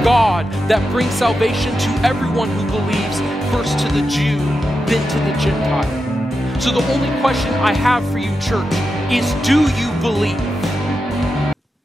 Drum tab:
HH |o---o---o---o---|o---o---o---o---|o---o---o---o---|o---o---o---o---|
SD |--------o-------|--------o-------|---o----o-------|--------o-------|
BD |o-----o------o--|o-----o------o--|o-----o------o--|o-----o------o--|

HH |o---o---o---o---|o---o---o---o---|
SD |--------o-------|--------o-------|
BD |o-----o------o--|o-----o------o--|